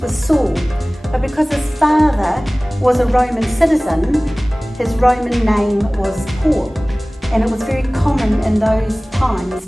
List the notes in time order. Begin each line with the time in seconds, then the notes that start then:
Already playing: F4 C5
0.00 G#4 C5 D5 F5
0.09 F1, kick, closed hi-hat, shaker
0.16 D5
0.23 cross-stick, closed hi-hat
0.33 G#4 C5 D5 F5, kick, cross-stick, open hi-hat, shaker
0.46 F1, closed hi-hat, shaker
0.57 kick, clap, closed hi-hat, shaker
0.64 G#5
0.70 G#4 C5 D5 F5, closed hi-hat
0.80 F2, open hi-hat, shaker
0.94 closed hi-hat, shaker
1.04 G#4 C5 D5 F5, kick, closed hi-hat, shaker
1.18 F1, cross-stick
1.28 open hi-hat, shaker
1.42 closed hi-hat, shaker
1.52 D1 G#4 C5 D5 F5, kick, clap, closed hi-hat, shaker
1.76 open hi-hat, shaker
1.89 G#4 C5 D5 F5, closed hi-hat, shaker
1.99 G1, kick, closed hi-hat, shaker
2.13 B4, cross-stick, closed hi-hat
2.18 G5
2.23 G4 B4 D5 F5, cross-stick, open hi-hat, shaker
2.37 G1, closed hi-hat, shaker
2.47 kick, clap, closed hi-hat, shaker
2.61 G4 B4 D5 F5, closed hi-hat
2.71 G2, open hi-hat, shaker
2.85 closed hi-hat, shaker
2.95 G4 B4 D5 F5, kick, closed hi-hat, shaker
3.08 G1, cross-stick, clap
3.19 open hi-hat, shaker
3.32 closed hi-hat, shaker
3.42 F1 G4 B4 D5 F5, kick, clap, closed hi-hat, shaker
3.66 E4, open hi-hat, shaker
3.80 G4 A4 C5 E5, closed hi-hat, shaker
3.90 A1 A4, kick, closed hi-hat, shaker
4.04 cross-stick, closed hi-hat
4.14 G4 A4 C5 E5, kick, cross-stick, open hi-hat, shaker
4.27 A1, clap, closed hi-hat, shaker
4.38 kick, clap, closed hi-hat, shaker
4.51 G4 A4 C5 E5, closed hi-hat
4.62 A2, open hi-hat, shaker
4.75 closed hi-hat, shaker
4.85 G4 A4 C5 E5, kick, closed hi-hat, shaker
4.99 A1, cross-stick
5.09 open hi-hat, shaker
5.23 closed hi-hat, shaker
5.33 G1, kick, clap, closed hi-hat, shaker
5.46 G4 A4 C5 A5
5.57 G4 A4 C5 G5, open hi-hat, shaker
5.70 closed hi-hat, shaker
5.80 C2, kick, closed hi-hat, shaker
5.94 cross-stick, closed hi-hat
6.04 G4 B4 C5 E5, cross-stick, open hi-hat, shaker
6.18 C2, closed hi-hat, shaker
6.28 kick, clap, closed hi-hat, shaker
6.42 G4 B4 C5 E5, closed hi-hat
6.52 G1, open hi-hat, shaker
6.65 closed hi-hat, shaker
6.76 G4 B4 C5 E5, kick, closed hi-hat, shaker
6.89 C2, cross-stick, clap
7.00 open hi-hat, shaker
7.13 closed hi-hat, shaker
7.23 G1 G4 B4 C5 E5, kick, clap, closed hi-hat, shaker
7.47 F4, open hi-hat, shaker
7.61 G#4 C5 D5 F5, closed hi-hat, shaker
7.68 F1 G#5, kick, closed hi-hat, shaker
7.84 cross-stick, closed hi-hat
7.94 G#4 C5 D5 F5, kick, cross-stick, open hi-hat, shaker
8.08 F1, closed hi-hat, shaker
8.18 kick, clap, closed hi-hat, shaker
8.32 G#4 C5 D5 F5, closed hi-hat
8.42 F2, open hi-hat, shaker
8.56 closed hi-hat, shaker
8.66 G#4 C5 D5 F5, kick, closed hi-hat, shaker
8.80 F1, cross-stick
8.90 open hi-hat, shaker
9.04 closed hi-hat, shaker
9.14 D1 G#4 C5 D5 F5, kick, clap, closed hi-hat, shaker
9.38 open hi-hat, shaker
9.51 G#4 C5 D5 F5, closed hi-hat, shaker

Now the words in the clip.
was Saul, but because his father was a Roman citizen, his Roman name was Paul, and it was very common in those times